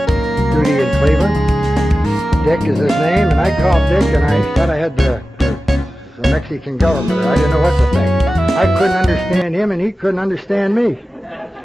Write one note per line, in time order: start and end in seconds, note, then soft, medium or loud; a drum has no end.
0.07 0.21 G#1 medium
0.07 0.34 F#3 medium
0.07 0.60 A#3 medium
0.07 0.34 A#3 medium
0.07 0.34 C#4 medium
0.07 0.34 D#4 loud
0.07 0.64 A#4 medium
0.07 kick loud
0.07 closed hi-hat medium
0.23 muted fretless electric bass stroke soft
0.23 closed hi-hat soft
0.36 0.61 C2 medium
0.36 0.49 F#3 medium
0.36 0.50 A#3 medium
0.36 0.50 C#4 medium
0.36 0.50 F#4 medium
0.36 closed hi-hat soft
0.50 1.14 F#3 medium
0.50 1.15 A#3 medium
0.50 1.15 C#4 medium
0.50 1.15 A#4 medium
0.50 closed hi-hat soft
0.62 0.79 C4 medium
0.62 0.80 C5 medium
0.62 snare medium
0.62 closed hi-hat medium
0.78 1.21 C#4 medium
0.78 1.22 C#5 medium
0.78 closed hi-hat soft
0.93 1.17 C#2 medium
0.93 closed hi-hat medium
1.07 kick medium
1.07 closed hi-hat soft
1.20 1.33 D#2 loud
1.20 2.05 G#3 medium
1.20 2.06 G#4 medium
1.20 closed hi-hat medium
1.34 1.90 C#2 medium
1.34 1.60 F3 medium
1.34 1.61 C#4 medium
1.34 1.61 D#4 medium
1.34 1.61 G#4 medium
1.34 closed hi-hat soft
1.48 kick medium
1.48 closed hi-hat medium
1.63 1.70 D#4 soft
1.63 1.71 A#4 soft
1.63 snare soft
1.63 closed hi-hat soft
1.76 2.28 F3 medium
1.76 2.28 C#4 medium
1.76 2.28 D#4 medium
1.76 2.29 A#4 medium
1.76 snare medium
1.76 closed hi-hat medium
1.90 2.02 D#2 medium
1.90 kick medium
1.90 closed hi-hat soft
2.04 2.16 G#2 medium
2.04 2.62 A#3 medium
2.04 2.62 A#4 medium
2.04 open hi-hat medium
2.18 muted fretless electric bass stroke soft
2.18 closed hi-hat soft
2.32 2.45 D#2 loud
2.32 2.58 F3 medium
2.32 2.58 C#4 medium
2.32 2.59 D#4 medium
2.32 2.59 A#4 medium
2.32 kick loud
2.32 closed hi-hat medium
2.47 muted fretless electric bass stroke soft
2.47 closed hi-hat soft
2.60 2.84 G#2 medium
2.60 2.74 F3 medium
2.60 2.74 C#4 medium
2.60 2.74 D#4 medium
2.60 2.74 A#4 medium
2.60 closed hi-hat medium
2.75 3.39 F3 medium
2.75 3.39 C#4 medium
2.75 3.39 D#4 medium
2.75 3.40 G#4 medium
2.75 closed hi-hat soft
2.88 3.40 F4 medium
2.88 3.46 F5 loud
2.88 snare medium
2.88 closed hi-hat medium
3.03 closed hi-hat soft
3.16 3.52 D#2 medium
3.16 closed hi-hat soft
3.31 kick medium
3.31 closed hi-hat soft
3.44 3.51 D#4 soft
3.44 3.73 D#4 medium
3.44 3.52 G#4 soft
3.44 3.73 D#5 medium
3.44 closed hi-hat medium
3.57 4.15 C#2 medium
3.57 3.83 F3 medium
3.57 3.84 C#4 medium
3.57 3.84 D#4 medium
3.57 3.85 A#4 medium
3.57 closed hi-hat soft
3.72 3.99 C#4 medium
3.72 4.00 C#5 medium
3.72 kick medium
3.72 closed hi-hat soft
3.85 3.93 D#4 soft
3.85 closed hi-hat soft
4.01 4.52 F3 medium
4.01 4.27 A#3 medium
4.01 4.52 C#4 medium
4.01 4.52 D#4 medium
4.01 4.53 G#4 medium
4.01 4.27 A#4 medium
4.01 snare medium
4.01 closed hi-hat medium
4.15 4.27 D#2 medium
4.15 kick medium
4.15 closed hi-hat soft
4.28 4.40 G#2 medium
4.28 4.55 B3 medium
4.28 4.56 B4 medium
4.28 closed hi-hat medium
4.43 muted fretless electric bass stroke soft
4.43 closed hi-hat soft
4.56 4.67 C#2 medium
4.56 4.65 B3 medium
4.56 4.66 B3 medium
4.56 4.65 C#4 medium
4.56 4.66 C#4 medium
4.56 4.65 F4 medium
4.56 4.66 F4 medium
4.56 4.64 C#5 medium
4.56 kick medium
4.56 snare medium
4.98 5.09 C#2 medium
4.98 5.08 B3 medium
4.98 5.07 B3 medium
4.98 5.07 C#4 medium
4.98 5.08 C#4 medium
4.98 5.07 F4 medium
4.98 5.06 C#5 medium
4.98 kick medium
4.98 snare medium
5.40 5.51 C#2 medium
5.40 5.50 B3 medium
5.40 5.50 C#4 medium
5.40 5.50 F4 medium
5.40 5.48 C#5 medium
5.40 kick medium
5.40 snare medium
5.68 5.79 C#2 medium
5.68 5.78 B3 medium
5.68 5.78 C#4 medium
5.68 5.78 F4 medium
5.68 5.75 C#5 medium
5.68 kick medium
5.68 snare medium
6.24 6.35 C#2 medium
6.24 6.34 B3 medium
6.24 6.34 C#4 medium
6.24 6.34 F4 medium
6.24 6.31 C#5 medium
6.24 kick medium
6.24 snare medium
6.80 6.93 F#2 medium
6.80 7.06 F#3 loud
6.80 7.06 B3 medium
6.80 7.07 E4 medium
6.80 7.07 G#4 loud
6.80 kick loud
6.80 crash medium
6.94 muted fretless electric bass stroke soft
6.94 closed hi-hat soft
7.08 7.32 F#3 medium
7.08 7.89 B3 medium
7.08 7.17 G#4 soft
7.08 7.97 B4 medium
7.08 closed hi-hat medium
7.22 7.49 F#3 medium
7.22 7.49 B3 medium
7.22 7.49 E4 medium
7.22 7.50 G#4 medium
7.22 closed hi-hat soft
7.36 7.83 C#2 medium
7.36 snare loud
7.36 closed hi-hat medium
7.51 7.59 G#4 soft
7.51 closed hi-hat soft
7.64 open hi-hat medium
7.79 kick medium
7.79 snare soft
7.79 closed hi-hat soft
7.91 8.16 F#2 medium
7.91 8.56 F#3 medium
7.91 8.56 B3 medium
7.91 8.56 E4 medium
7.91 8.57 G#4 medium
7.91 8.30 C#5 medium
7.91 closed hi-hat medium
7.95 8.29 C#4 medium
8.07 closed hi-hat soft
8.20 kick medium
8.20 closed hi-hat medium
8.27 8.38 F#4 medium
8.27 8.40 F#5 medium
8.35 8.46 E2 medium
8.35 8.78 E4 medium
8.35 8.82 E5 medium
8.35 closed hi-hat soft
8.48 snare medium
8.48 closed hi-hat medium
8.62 8.74 F#2 medium
8.62 8.88 F#3 medium
8.62 8.88 B3 medium
8.62 8.88 E4 medium
8.62 8.89 B4 medium
8.62 closed hi-hat soft
8.76 9.05 F#4 medium
8.76 open hi-hat medium
8.80 9.06 F#5 loud
8.90 8.97 E4 soft
8.90 muted fretless electric bass stroke soft
8.90 closed hi-hat soft
9.04 9.16 F#2 medium
9.04 9.30 F#3 medium
9.04 9.30 B3 medium
9.04 9.31 D#4 medium
9.04 9.31 E4 medium
9.04 9.31 F#4 medium
9.04 9.32 D#5 medium
9.04 kick loud
9.04 closed hi-hat medium
9.19 muted fretless electric bass stroke soft
9.19 closed hi-hat soft
9.32 9.42 F#3 medium
9.32 9.42 C#4 medium
9.32 9.39 E4 soft
9.32 9.40 G#4 soft
9.32 9.42 C#5 loud
9.32 closed hi-hat medium